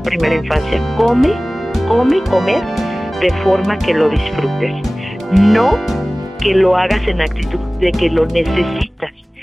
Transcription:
Already playing: B1 D3 G3 B3 F4
0.04 snare, ride
0.19 C2 C3 E3 G3 A#3 E4 G4 C5 E5, kick, ride
0.23 A#5
0.56 A#3 E4 G4 A#4 C5 G5, kick, crash
0.69 D2 C3 G3 A#3 E4, hi-hat pedal
1.08 G3 A#3 C4 F4 G4 A#4 F5, ride
1.22 E2 C3 G3 A#3 E4, kick, ride
1.74 F2 C3 G3 A#3 E4 G4 A#4 C5 G5, kick, snare, hi-hat pedal, ride
2.10 muted upright bass stroke, ride
2.25 G2 D3 F3 B3 D4 F4 G4 D5 F5 B5, kick, ride
2.61 D3 F3 A3 G4 D5 F5 A5, muted upright bass stroke
2.77 E2 G2 F3 B3 D4, kick, snare, hi-hat pedal, ride
3.12 B3 D4 F4 G4 B4 D5 G5
3.28 F2 G2 F3 B3 D4 F4 G4 B4 D5 G5, kick, ride
3.32 B3 D4
3.64 ride
3.79 G2 F3 A3 B3 D4 F4 B4 D5 A5, kick, snare, hi-hat pedal, ride
4.14 B3 D4 F4 G4 B4 D5 G5, kick, crash
4.32 G2 D3 F3 B3 D4
4.84 G2 B2 F3 B3 D4, kick, snare, hi-hat pedal, ride
5.18 B3 D4 F4 G4 B4 F5, ride
5.36 G2 F3 B3, kick, ride
5.41 D4
5.72 muted upright bass stroke, kick
5.87 D2 G2 F3 B3, kick, snare, hi-hat pedal, ride
5.92 D4
6.22 muted upright bass stroke
6.39 B1 B2 F3 A3, kick, ride
6.43 A3 D4
6.91 A1 B2 F3 A3 D4, kick, snare, hi-hat pedal, ride
7.26 ride
7.42 G#1 E3 G#3 C4 D4 E4, kick, ride
7.46 G#4
7.93 A#1 E3 C4 D4 G#4, kick, snare, hi-hat pedal, ride
8.29 ride
8.44 C2 A2 E3 G3 A3 C4 E4 G4 A4 E5, kick, ride
8.48 E4
8.78 E3 G3 B3 E5 G5 B5

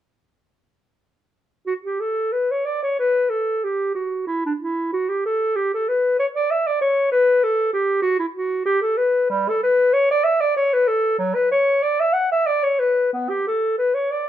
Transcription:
1.67 F#4
1.84 G4
2.00 A4
2.32 B4
2.51 C#5
2.65 D5
2.83 C#5
2.99 B4
3.30 A4
3.64 G4
3.95 F#4
4.27 E4
4.46 D4
4.61 E4
4.93 F#4
5.09 G4
5.26 A4
5.56 G4
5.74 A4
5.89 B4
6.19 C#5
6.36 D5
6.51 E5
6.67 D5
6.81 C#5
7.12 B4
7.44 A4
7.73 G4
8.02 F#4
8.19 E4
8.35 F#4
8.66 G4
8.81 A4
8.97 B4
9.30 G3
9.49 A4
9.63 B4
9.93 C#5
10.11 D5
10.24 E5
10.41 D5
10.56 C#5
10.73 B4
10.88 A4
11.18 F#3
11.35 B4
11.52 C#5
11.83 D5
12.00 E5
12.13 F#5
12.32 E5
12.47 D5
12.63 C#5
12.79 B4
13.13 B3
13.29 G4
13.47 A4
13.78 B4
13.94 C#5
14.11 D5

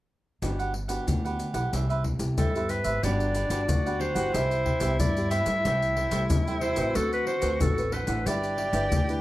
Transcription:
0.42 G1 G3 B3 D4 F#4 G4 B4 F#5, pandeiro, maracas, surdo
0.59 G4 B4 F#5, pandeiro, maracas
0.73 muted cavaquinho stroke, pandeiro
0.88 B3 D4 F#4 G4 B4 F#5, pandeiro, maracas
1.07 D2 D3 D4 G4 B4 F#5, pandeiro, maracas, surdo
1.24 B3 D4 F#4 G4 B4 F#5, pandeiro, maracas
1.39 pandeiro, maracas
1.53 B1 B3 E4 G4 B4 F#5, pandeiro, maracas
1.72 C2 C3 G4 B4 C5 E5, pandeiro, maracas, surdo
1.89 B4 C5 E5, pandeiro, maracas
2.04 muted cavaquinho stroke, pandeiro, surdo
2.19 C2 B3 E4 G4, pandeiro, maracas
2.38 G2 G4 A4 B4 C5 E5, pandeiro, maracas, surdo
2.55 B3 E4 G4 B4 C5 E5, pandeiro, maracas
2.69 G4 B4 C5 E5, pandeiro, maracas
2.84 G#1 B4 C5 E5, pandeiro, maracas
3.03 G1 G3 B3 D4 F#4 G4 B4 D5 F#5, pandeiro, maracas, surdo
3.20 pandeiro, maracas
3.34 D4 G4 B4 F#5, pandeiro, maracas
3.50 G1 B3 D4 F#4 G4 B4 F#5, pandeiro, maracas
3.68 D2 D3 F#4, pandeiro, maracas, surdo
3.86 B3 D4 F#4 G4 B4 F#5, pandeiro, maracas
3.99 D4 G4 B4 C5 F#5, pandeiro
4.14 G1 E4 G4 B4 F#5, pandeiro, maracas
4.33 C2 C3 E4 G4 C5 E5, pandeiro, maracas, surdo
4.51 pandeiro, maracas
4.65 G4 B4 C5 E5, pandeiro, surdo
4.80 C2 B3 E4 G4 B4 C5 E5, pandeiro, maracas
4.99 G2 D5, pandeiro, maracas, surdo
5.17 B3 E4 G4, pandeiro, maracas
5.30 G4 B4 C5 E5, pandeiro, maracas
5.46 G2 G3 A3 E4 B4 C5 E5, pandeiro, maracas
5.65 C2 C3 E4 A4 C5 E5 G5, pandeiro, maracas, surdo
5.82 pandeiro, maracas
5.96 A4 C5 E5 G5, pandeiro
6.11 C2 G3 A3 E4 A4 C5 E5 G5, pandeiro, maracas
6.30 E2 C3, pandeiro, maracas, surdo
6.47 G3 A3 E4 C5 E5 G5, pandeiro, maracas
6.61 A4 C5 E5 G5, pandeiro
6.76 A1 C4 F#4 B4 C5 E5 G5, pandeiro, maracas
6.95 D2 D3 D4 F#4 A4 C5 F#5, pandeiro, maracas, surdo
7.13 B4, pandeiro, maracas
7.27 D4 A4 C5 F#5, pandeiro
7.42 D2 C4 D4 F#4 A4 B4 C5 F#5, pandeiro, maracas
7.61 A1 A2 A4, pandeiro, maracas, surdo
7.78 C4 F#4 B4, pandeiro, maracas
7.92 D4 A4 B4 C5 F#5, pandeiro
8.07 A1 D4 E4 A4 B4 C5 F#5, pandeiro, maracas
8.26 G1 G3 E4 G4 B4 D5, pandeiro, maracas, surdo
8.44 pandeiro, maracas
8.57 E4 G4 B4 D5, pandeiro
8.73 G1 D4 E4 G4 B4 D5, pandeiro, maracas
8.92 D2, pandeiro, maracas, surdo
9.09 D4 E4 G4 B4 D5, pandeiro, maracas

